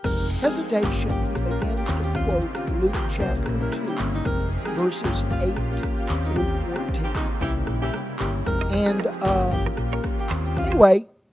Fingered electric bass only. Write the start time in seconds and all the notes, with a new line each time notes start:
0.04 F1
0.83 G1
1.36 A#1
1.89 D#2
3.20 C2
3.47 A#1
3.99 G1
4.25 F1
5.05 G1
5.57 A#1
6.10 D#2
7.41 C2
7.68 A#1
8.20 G1
8.46 F1
9.25 G1
9.78 A#1
10.30 D#2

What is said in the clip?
hesitation, he begins to quote Luke chapter 2, verses 8 through 14. And um, anyway,